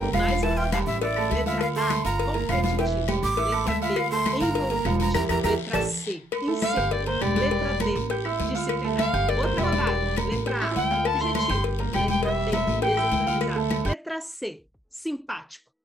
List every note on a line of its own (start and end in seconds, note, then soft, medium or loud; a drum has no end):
0.00 0.11 G1 loud
0.00 0.11 A#3 medium
0.00 0.11 A#4 medium
0.00 0.10 G5 medium
0.00 0.12 A#5 medium
0.13 0.82 E1 medium
0.13 0.38 F3 medium
0.13 0.38 F4 medium
0.13 0.44 F5 loud
0.13 0.38 F5 medium
0.13 cowbell medium
0.13 high conga medium
0.13 low timbale medium
0.13 low agogo medium
0.13 short guiro medium
0.13 claves medium
0.28 cowbell medium
0.28 high conga medium
0.28 low agogo medium
0.28 short guiro medium
0.43 0.68 E3 medium
0.43 0.68 E4 medium
0.43 0.68 E5 medium
0.43 0.59 A5 loud
0.43 cowbell loud
0.43 high conga soft
0.43 long guiro medium
0.57 0.72 G5 medium
0.57 high conga soft
0.72 0.97 G3 medium
0.72 0.97 G4 medium
0.72 0.79 F5 loud
0.72 0.97 G5 medium
0.72 cowbell medium
0.72 high conga loud
0.72 low agogo loud
0.72 short guiro medium
0.72 claves medium
0.87 1.28 A1 loud
0.87 1.01 E5 medium
0.87 high conga soft
0.87 short guiro medium
1.01 1.14 E4 medium
1.01 1.33 D5 medium
1.01 1.14 E5 medium
1.01 1.15 E6 medium
1.01 cowbell loud
1.01 high conga soft
1.01 low agogo medium
1.01 long guiro medium
1.16 1.41 A3 medium
1.16 1.41 A4 medium
1.16 1.42 A5 medium
1.16 high conga soft
1.16 low agogo loud
1.16 claves medium
1.31 1.99 D2 medium
1.31 1.46 E5 medium
1.31 cowbell medium
1.31 high conga medium
1.31 short guiro medium
1.46 1.70 F4 medium
1.46 1.60 E5 medium
1.46 1.71 F5 medium
1.46 1.71 F6 medium
1.46 high conga medium
1.46 low agogo medium
1.46 short guiro medium
1.61 1.68 F5 medium
1.61 cowbell loud
1.61 high conga soft
1.61 low agogo loud
1.61 long guiro medium
1.61 claves medium
1.76 2.00 A3 medium
1.76 2.00 A4 medium
1.76 2.00 A5 medium
1.76 2.03 C6 loud
1.76 high conga soft
1.90 cowbell medium
1.90 high conga loud
1.90 low agogo loud
1.90 short guiro medium
1.90 claves medium
2.05 2.46 G1 loud
2.05 2.29 F4 medium
2.05 2.29 F5 medium
2.05 2.46 A#5 medium
2.05 2.29 F6 medium
2.05 cowbell medium
2.05 high conga soft
2.05 low agogo loud
2.05 short guiro medium
2.19 cowbell loud
2.19 high conga soft
2.19 long guiro medium
2.34 2.47 A#3 medium
2.34 2.47 A#4 medium
2.34 2.47 A#5 medium
2.34 cowbell medium
2.34 high conga soft
2.49 3.17 E1 medium
2.49 2.73 F3 medium
2.49 2.73 F4 medium
2.49 2.74 F5 medium
2.49 2.63 F5 loud
2.49 cowbell medium
2.49 high conga medium
2.49 low agogo loud
2.49 short guiro medium
2.49 claves medium
2.64 2.78 F5 medium
2.64 cowbell medium
2.64 high conga medium
2.64 low agogo loud
2.64 short guiro medium
2.78 3.03 E3 medium
2.78 3.03 E4 medium
2.78 3.03 E5 medium
2.78 2.85 G5 medium
2.78 cowbell loud
2.78 high conga soft
2.78 long guiro medium
2.94 high conga soft
3.08 3.32 G3 medium
3.08 3.32 G4 medium
3.08 3.33 G5 medium
3.08 cowbell medium
3.08 high conga loud
3.08 low agogo loud
3.08 short guiro medium
3.08 claves medium
3.23 3.64 A1 loud
3.23 3.69 D6 loud
3.23 high conga soft
3.23 short guiro medium
3.37 3.50 E4 medium
3.37 3.50 E5 medium
3.37 3.50 E6 medium
3.37 cowbell loud
3.37 high conga soft
3.37 low agogo medium
3.37 long guiro medium
3.52 3.77 A3 medium
3.52 3.77 A4 medium
3.52 3.77 A5 medium
3.52 high conga soft
3.52 low agogo loud
3.52 claves medium
3.67 4.35 D2 medium
3.67 3.82 E5 loud
3.67 cowbell medium
3.67 high conga medium
3.67 low timbale medium
3.67 short guiro medium
3.82 4.06 F4 medium
3.82 3.98 E5 medium
3.82 4.06 F5 medium
3.82 4.07 F6 medium
3.82 low agogo loud
3.82 short guiro medium
3.96 4.10 F5 loud
3.96 cowbell loud
3.96 high conga soft
3.96 low agogo loud
3.96 long guiro medium
3.96 claves medium
4.11 4.36 A3 medium
4.11 4.36 A4 medium
4.11 4.36 A5 medium
4.11 4.39 C6 loud
4.11 high conga soft
4.26 cowbell medium
4.26 high conga loud
4.26 low agogo loud
4.26 short guiro medium
4.26 claves medium
4.40 4.82 G1 medium
4.40 4.65 F4 medium
4.40 4.66 F5 medium
4.40 4.96 A#5 medium
4.40 4.66 F6 medium
4.40 cowbell medium
4.40 high conga soft
4.40 low agogo medium
4.40 short guiro medium
4.55 cowbell loud
4.55 high conga soft
4.55 long guiro medium
4.70 4.83 A#3 medium
4.70 4.83 A#4 medium
4.70 4.83 A#5 medium
4.70 cowbell medium
4.70 high conga soft
4.85 5.12 E1 medium
4.85 5.10 F3 medium
4.85 5.10 F4 medium
4.85 5.10 F5 medium
4.85 cowbell medium
4.85 high conga medium
4.85 low timbale medium
4.85 low agogo medium
4.85 short guiro medium
4.85 claves medium
5.00 5.14 A#5 loud
5.00 cowbell medium
5.00 high conga medium
5.00 low agogo medium
5.00 short guiro medium
5.14 5.26 E2 medium
5.14 5.24 E4 medium
5.14 5.24 G4 loud
5.14 5.24 A#4 medium
5.14 5.24 A#5 loud
5.14 cowbell loud
5.14 low conga loud
5.14 high timbale loud
5.14 long guiro medium
5.14 claves loud
5.29 5.40 E2 medium
5.29 5.39 E4 loud
5.29 5.39 G4 loud
5.29 5.39 A#4 loud
5.29 5.39 A#5 medium
5.29 cowbell loud
5.29 low conga loud
5.29 high timbale loud
5.29 long guiro loud
5.29 claves loud
5.44 5.55 E2 loud
5.44 5.54 E4 loud
5.44 5.54 G4 loud
5.44 5.54 A#4 medium
5.44 5.54 A#5 loud
5.44 cowbell loud
5.44 low conga loud
5.44 high timbale medium
5.44 long guiro loud
5.44 claves loud
5.73 5.85 A1 medium
5.73 5.83 G4 loud
5.73 5.83 A4 loud
5.73 5.83 D5 loud
5.73 5.83 A5 medium
5.73 cowbell medium
5.73 low conga loud
5.73 high timbale loud
5.73 long guiro loud
5.73 claves medium
6.32 cowbell loud
6.32 high conga soft
6.32 low agogo loud
6.32 long guiro medium
6.32 claves medium
6.47 6.72 A3 medium
6.47 6.72 A4 medium
6.47 6.72 A5 medium
6.47 high conga soft
6.62 6.94 F5 loud
6.62 cowbell medium
6.62 high conga loud
6.62 low agogo loud
6.62 short guiro medium
6.62 claves medium
6.76 7.18 G1 medium
6.76 7.01 G4 medium
6.76 7.01 G5 medium
6.76 7.01 G6 medium
6.76 cowbell medium
6.76 high conga soft
6.76 low agogo medium
6.76 short guiro medium
6.91 7.06 D5 medium
6.91 cowbell loud
6.91 high conga soft
6.91 long guiro medium
7.06 7.19 A#3 medium
7.06 7.19 A#4 medium
7.06 7.23 C5 medium
7.06 7.19 A#5 medium
7.06 cowbell medium
7.06 high conga soft
7.21 7.90 E1 medium
7.21 7.46 G3 medium
7.21 7.46 G4 medium
7.21 7.79 D5 medium
7.21 7.46 G5 medium
7.21 cowbell medium
7.21 high conga medium
7.21 low timbale medium
7.21 low agogo medium
7.21 short guiro medium
7.21 claves medium
7.36 cowbell medium
7.36 high conga loud
7.36 low agogo loud
7.36 short guiro medium
7.51 7.75 G3 medium
7.51 7.75 G4 medium
7.51 7.76 G5 medium
7.51 cowbell loud
7.51 high conga soft
7.51 long guiro medium
7.66 high conga soft
7.80 8.05 A#3 medium
7.80 8.05 A#4 medium
7.80 8.05 A#5 medium
7.80 cowbell medium
7.80 high conga loud
7.80 low agogo loud
7.80 short guiro medium
7.80 claves medium
7.95 8.37 A1 loud
7.95 high conga soft
7.95 short guiro medium
8.10 8.22 G4 medium
8.10 8.22 G5 medium
8.10 8.23 G6 medium
8.10 cowbell loud
8.10 high conga soft
8.10 low agogo medium
8.10 long guiro medium
8.25 8.49 E4 medium
8.25 8.50 E5 medium
8.25 8.50 E6 medium
8.25 high conga soft
8.25 low agogo loud
8.25 claves medium
8.40 9.08 D2 medium
8.40 cowbell medium
8.40 high conga medium
8.40 low timbale medium
8.40 short guiro medium
8.55 8.79 F4 medium
8.55 8.79 F5 medium
8.55 8.79 F6 medium
8.55 low agogo medium
8.55 short guiro medium
8.69 cowbell loud
8.69 high conga soft
8.69 low agogo loud
8.69 long guiro medium
8.69 claves medium
8.84 9.08 A3 medium
8.84 9.08 A4 medium
8.84 9.09 A5 medium
8.84 high conga soft
8.99 9.30 F5 loud
8.99 cowbell medium
8.99 high conga loud
8.99 low agogo loud
8.99 short guiro medium
8.99 claves medium
9.13 9.55 G1 loud
9.13 9.38 G4 medium
9.13 9.38 G5 medium
9.13 9.38 G6 medium
9.13 cowbell medium
9.13 high conga soft
9.13 low agogo medium
9.13 short guiro medium
9.28 9.45 D5 medium
9.28 cowbell loud
9.28 high conga soft
9.28 long guiro medium
9.43 9.55 A#3 medium
9.43 9.55 A#4 medium
9.43 9.60 C5 medium
9.43 9.56 A#5 medium
9.43 cowbell medium
9.43 high conga soft
9.58 10.26 E1 medium
9.58 9.82 G3 medium
9.58 9.82 G4 medium
9.58 9.64 E5 loud
9.58 9.82 G5 medium
9.58 cowbell medium
9.58 high conga medium
9.58 low timbale medium
9.58 low agogo loud
9.58 short guiro medium
9.58 claves medium
9.63 10.16 D5 loud
9.72 cowbell medium
9.72 high conga loud
9.72 low agogo loud
9.72 short guiro medium
9.87 10.12 G3 medium
9.87 10.12 G4 medium
9.87 10.12 G5 medium
9.87 cowbell loud
9.87 high conga soft
9.87 long guiro medium
10.02 high conga soft
10.17 10.41 A#3 medium
10.17 10.42 A#4 medium
10.17 10.42 A#5 medium
10.17 cowbell medium
10.17 high conga loud
10.17 low agogo loud
10.17 short guiro medium
10.17 claves medium
10.32 10.73 A1 loud
10.32 high conga soft
10.32 short guiro medium
10.46 10.59 G4 medium
10.46 10.59 G5 medium
10.46 10.59 G6 medium
10.46 cowbell loud
10.46 high conga soft
10.46 low agogo medium
10.46 long guiro medium
10.61 10.86 E4 medium
10.61 10.86 E5 medium
10.61 10.86 E6 medium
10.61 high conga soft
10.61 high timbale loud
10.61 low agogo loud
10.61 claves medium
10.71 high timbale loud
10.76 11.44 D2 medium
10.76 11.08 G5 loud
10.76 cowbell medium
10.76 high conga medium
10.76 short guiro medium
10.91 11.15 F4 medium
10.91 11.15 F5 medium
10.91 11.15 F6 medium
10.91 low timbale medium
10.91 low agogo medium
10.91 short guiro medium
11.05 11.22 A5 loud
11.05 cowbell loud
11.05 high conga soft
11.05 low agogo loud
11.05 long guiro medium
11.05 claves medium
11.20 11.45 A3 medium
11.20 11.45 A4 medium
11.20 11.45 A5 medium
11.20 11.35 C6 medium
11.20 high conga soft
11.35 11.64 C6 loud
11.35 cowbell medium
11.35 high conga loud
11.35 low agogo loud
11.35 short guiro medium
11.35 claves medium
11.49 11.91 G1 loud
11.49 11.74 G4 medium
11.49 11.74 G5 medium
11.49 11.74 G6 medium
11.49 cowbell medium
11.49 high conga soft
11.49 low agogo medium
11.49 short guiro medium
11.64 cowbell loud
11.64 high conga soft
11.64 long guiro medium
11.79 11.91 A#3 medium
11.79 11.92 A#4 medium
11.79 11.92 A#5 medium
11.79 cowbell medium
11.79 high conga soft
11.93 12.62 E1 medium
11.93 12.18 G3 medium
11.93 12.19 G4 medium
11.93 12.08 G5 loud
11.93 12.19 G5 medium
11.93 cowbell medium
11.93 high conga medium
11.93 low timbale medium
11.93 low agogo loud
11.93 short guiro medium
11.93 claves medium
12.08 12.23 G5 loud
12.08 cowbell medium
12.08 high conga medium
12.08 low agogo medium
12.08 short guiro medium
12.23 12.48 G3 medium
12.23 12.48 G4 medium
12.23 12.52 E5 loud
12.23 12.48 G5 medium
12.23 cowbell loud
12.23 high conga soft
12.38 high conga soft
12.52 12.77 A#3 medium
12.52 12.77 A#4 medium
12.52 12.81 E5 loud
12.52 12.77 A#5 medium
12.52 cowbell medium
12.52 high conga loud
12.52 low agogo loud
12.52 short guiro medium
12.52 claves medium
12.67 13.09 A1 loud
12.67 high conga soft
12.67 short guiro medium
12.82 12.94 G4 medium
12.82 13.39 G5 loud
12.82 12.94 G5 medium
12.82 12.95 G6 medium
12.82 cowbell loud
12.82 high conga soft
12.82 low agogo medium
12.82 long guiro medium
12.97 13.21 E4 medium
12.97 13.21 E5 medium
12.97 13.21 E6 medium
12.97 high conga soft
12.97 low agogo loud
12.97 claves medium
13.11 13.80 D2 medium
13.11 cowbell medium
13.11 high conga medium
13.11 short guiro medium
13.26 13.51 F4 medium
13.26 13.51 F5 medium
13.26 13.51 F6 medium
13.26 high conga medium
13.26 low agogo medium
13.26 short guiro medium
13.41 cowbell loud
13.41 high conga soft
13.41 low agogo loud
13.41 long guiro medium
13.41 claves medium
13.55 13.80 A3 medium
13.55 13.80 A4 medium
13.55 13.80 A5 medium
13.55 high conga soft
13.70 cowbell medium
13.70 high conga loud
13.70 low agogo loud
13.70 short guiro medium
13.70 claves medium
13.85 13.93 G1 loud
13.85 13.93 G4 medium
13.85 13.93 G5 medium
13.85 13.93 G6 medium
13.85 cowbell medium
13.85 high conga soft
13.85 low agogo medium
13.85 short guiro medium